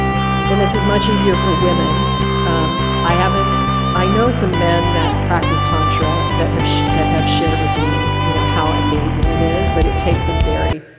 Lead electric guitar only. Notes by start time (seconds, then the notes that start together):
Already playing: G4
0.74 B4
1.34 C5
2.23 C5
3.10 D5
4.53 B4
5.43 D5
6.03 C5
6.31 B4
6.60 A4
6.88 G4
7.19 G4
7.76 B4
9.25 G4
10.14 A4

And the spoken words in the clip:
and this is much easier for women. Um, I haven't. I know some men that practice tantra that have sh- that have shared with me, you know, how amazing it is. But it takes a very